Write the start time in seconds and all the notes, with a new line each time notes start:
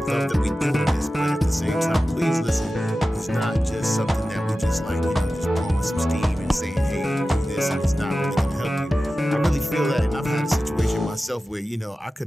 Already playing: C#4 F#4 G#4 C#5
0.07 C#3, open hi-hat, shaker
0.21 closed hi-hat, shaker
0.34 D2 D4 E4 A4 B4, kick, shaker
0.48 closed hi-hat, shaker
0.61 D3, open hi-hat, shaker
0.74 D3 D4 E4 A4 B4, closed hi-hat, shaker
0.88 D2, kick, clap, shaker
1.01 D4 E4 A4, closed hi-hat, shaker
1.14 D3 A4, open hi-hat, shaker
1.28 closed hi-hat, shaker
1.41 E2 G#3 B3 D4 E4 B4, kick, shaker
1.55 closed hi-hat, shaker
1.68 E3 G#3 B3 D4 E4 B4, open hi-hat, shaker
1.81 closed hi-hat, shaker
1.95 E2, kick, clap, shaker
2.08 G#3 B3 D4 E4 B4, closed hi-hat, shaker
2.21 E3 G#4, open hi-hat, shaker
2.35 closed hi-hat, shaker
2.48 A1 C#3 E3 A3 C#4 G#4 A4 C#5 G#5, kick, crash
2.62 closed hi-hat
2.75 A2 B4
2.88 B4, closed hi-hat
3.02 A1 A4, kick, clap
3.15 closed hi-hat
3.28 A2 E3 A3 C#4 G#4 C#5
3.42 clap, closed hi-hat
3.55 E2, kick
3.69 E3 A3 C#4 A4, closed hi-hat
3.82 A2 B4
3.95 closed hi-hat
4.09 A1 C#5, kick, clap
4.22 closed hi-hat
4.36 A2
4.49 closed hi-hat
4.62 E1 E3 A3 B3 A4 B4 C#5, kick
4.76 closed hi-hat
4.89 E2 B4
5.03 E3 A3 B3 B4, closed hi-hat
5.16 E1 B4, kick, clap
5.30 closed hi-hat
5.43 E2 A4
5.56 clap, closed hi-hat
5.70 B1 B4, kick
5.83 E3 A3 B3 A4, closed hi-hat
5.96 E2 C#5
6.10 closed hi-hat
6.23 E1, kick, clap
6.36 closed hi-hat
6.50 E2 B4
6.63 closed hi-hat
6.77 C#2 F#3 G#3 C#4 G#4 C#5, kick
6.90 closed hi-hat
7.04 C#3 B4, open hi-hat
7.17 B4, closed hi-hat
7.30 C#2 A4, kick, clap
7.44 closed hi-hat
7.57 C#3 F#3 G#3 C#4 G#4 C#5, open hi-hat
7.71 clap, closed hi-hat
7.84 G#1, kick
7.97 F#3 G#3 C#4 G#4, closed hi-hat
8.11 C#3 B4, open hi-hat
8.24 closed hi-hat
8.37 C#2 C#5, kick, clap
8.51 closed hi-hat
8.64 C#3, open hi-hat
8.78 closed hi-hat
8.91 D2 E3 A3 D4 A4 D5, kick
9.05 closed hi-hat
9.18 D3 C#5, open hi-hat
9.31 E3 A3 D4 E4 C#5, closed hi-hat
9.45 D2 B4, kick, clap
9.58 closed hi-hat
9.71 D3 B4, open hi-hat
9.85 closed hi-hat
9.98 A1 A4, kick
10.11 E3 A3 D4 A4, closed hi-hat
10.25 D3 A4, open hi-hat
10.38 closed hi-hat
10.52 D2, kick, clap
10.65 closed hi-hat
10.79 A1 C#3 E3 A3 C#4 G#4 A4, kick, crash